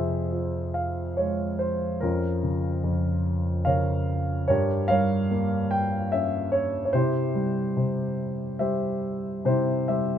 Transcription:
0.00 1.98 F2 soft
0.00 1.56 C3 soft
0.00 0.73 F4 soft
0.00 2.03 G#4 soft
0.00 1.59 C5 soft
0.00 0.78 E5 medium
0.32 1.98 F3 soft
0.74 1.19 F5 medium
1.17 2.00 G#3 soft
1.17 1.61 C#5 soft
1.59 1.98 C5 medium
2.00 2.82 F2 soft
2.00 3.63 C#4 soft
2.00 3.63 F4 soft
2.00 3.65 A#4 medium
2.43 3.65 C#3 soft
2.84 4.44 F2 soft
3.65 4.46 C#3 soft
3.65 4.45 A#4 soft
3.65 4.45 C#5 soft
3.65 4.50 F5 medium
4.48 6.90 G2 soft
4.48 5.69 G4 soft
4.48 4.89 A#4 soft
4.48 4.88 C#5 medium
4.88 6.49 G3 soft
4.88 6.08 A#4 soft
4.88 6.08 C#5 soft
4.88 5.74 F5 medium
5.31 6.89 A#3 soft
5.71 6.13 G5 medium
6.12 6.91 C#4 soft
6.12 6.53 E5 medium
6.52 6.84 C#5 medium
6.85 6.93 C#5 soft
6.93 7.75 C3 medium
6.93 8.57 E4 soft
6.93 8.57 G4 soft
6.93 8.59 C5 medium
7.35 8.58 G3 soft
7.77 9.42 C3 soft
8.59 9.87 G3 soft
8.59 9.45 G4 soft
8.59 9.44 C5 soft
8.59 9.48 E5 medium
9.45 10.18 C3 soft
9.45 10.18 E4 soft
9.45 9.88 G4 soft
9.45 9.88 C5 medium
9.88 10.18 G3 soft
9.88 10.18 G4 soft
9.88 10.18 C5 soft
9.88 10.18 E5 medium

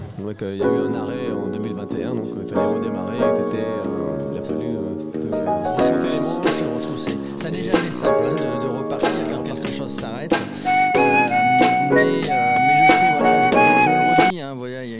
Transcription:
0.59 1.24 G#1 medium
0.59 2.51 G#3 medium
0.59 2.51 C#4 medium
0.59 2.52 F#4 medium
0.64 2.53 B4 medium
1.27 1.88 B1 medium
1.90 2.52 A#1 medium
2.54 3.17 F#1 medium
2.54 3.17 A#3 medium
2.54 3.18 D#4 medium
2.54 3.20 G#4 medium
2.54 3.21 C#5 medium
3.18 3.81 B1 medium
3.18 5.73 A#3 medium
3.18 5.74 D#4 medium
3.18 5.75 G#4 medium
3.22 5.11 C#5 medium
3.84 4.46 C#2 medium
4.49 5.11 D#2 medium
5.14 5.75 D#2 medium
5.32 5.45 A#4 soft
5.32 5.45 D#5 medium
5.46 5.64 D#5 medium
5.46 5.64 G#5 medium
5.65 5.96 C#5 soft
5.65 5.96 F#5 medium
5.77 6.40 E2 medium
5.77 8.00 C#4 medium
5.77 8.00 F#4 medium
5.77 8.01 B4 medium
5.77 8.01 D#5 medium
5.77 kick loud
5.77 closed hi-hat medium
6.12 closed hi-hat soft
6.12 shaker soft
6.43 7.04 D#2 medium
6.43 snare medium
6.43 closed hi-hat medium
6.76 shaker soft
7.07 7.69 C#2 medium
7.07 kick medium
7.07 closed hi-hat medium
7.41 kick medium
7.41 shaker medium
7.72 8.03 B1 medium
7.72 snare loud
7.72 closed hi-hat medium
8.03 8.97 D#2 medium
8.03 10.58 A#3 medium
8.03 10.58 D#4 medium
8.03 10.59 G#4 medium
8.03 10.59 C#5 medium
8.03 kick medium
8.03 shaker soft
8.37 closed hi-hat medium
8.70 shaker soft
9.00 9.63 D#2 medium
9.00 snare medium
9.00 closed hi-hat medium
9.33 shaker soft
9.64 10.26 C#2 medium
9.64 kick medium
9.64 closed hi-hat medium
9.98 kick medium
9.98 closed hi-hat medium
9.98 shaker medium
10.30 10.92 G1 medium
10.30 snare loud
10.30 closed hi-hat medium
10.61 snare soft
10.61 shaker soft
10.65 10.99 F#5 medium
10.94 11.56 G#1 medium
10.94 11.18 G#3 medium
10.94 11.19 C#4 medium
10.94 11.19 F#4 medium
10.94 11.19 B4 medium
10.94 11.28 G#5 medium
10.94 kick loud
10.94 closed hi-hat medium
11.27 11.89 F#5 loud
11.27 closed hi-hat soft
11.27 shaker soft
11.58 12.21 B1 medium
11.58 snare loud
11.58 closed hi-hat medium
11.90 12.15 G#3 medium
11.90 12.15 C#4 medium
11.90 12.15 F#4 medium
11.90 12.16 B4 medium
11.90 shaker soft
11.95 12.02 D#5 medium
12.22 12.84 G#1 medium
12.22 kick medium
12.22 closed hi-hat medium
12.28 13.19 F#5 loud
12.56 kick medium
12.56 shaker medium
12.87 13.19 F#1 medium
12.87 snare loud
12.87 closed hi-hat medium
13.19 13.51 A#1 medium
13.19 13.50 A#3 medium
13.19 13.51 D#4 medium
13.19 13.52 G#4 medium
13.19 13.52 C#5 medium
13.19 shaker soft
13.23 13.52 F#5 medium
13.52 14.14 B1 loud
13.52 13.76 A#3 medium
13.52 13.77 D#4 medium
13.52 13.77 G#4 medium
13.52 13.77 C#5 medium
13.52 13.88 G#5 loud
13.52 kick loud
13.52 closed hi-hat medium
13.85 14.30 F#5 loud
13.85 shaker soft
14.16 14.30 A#1 medium
14.16 snare loud
14.16 closed hi-hat medium

